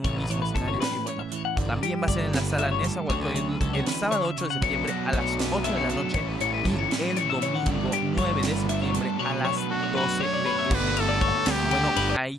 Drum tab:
CC |------|------|------|------|
RD |------|------|------|------|
HH |xxxxxx|xxxxxx|xxxxxx|xxxxxx|
SD |---o--|---o--|---o--|---o--|
BD |o-o---|o-o---|o-o---|o-o---|

CC |------|------|------|x-----|
RD |------|------|------|-xxxxx|
HH |xxxxxx|xxxxxx|------|------|
SD |---o--|---o--|------|---o--|
BD |o-o---|o-o---|------|o-o---|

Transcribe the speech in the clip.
un mismo escenario y bueno, también va a ser en la sala Nezahualcóyotl el sábado 8 de septiembre a las 8 de la noche y el domingo 9 de septiembre a las 12 del mediodía. Y bueno, ahí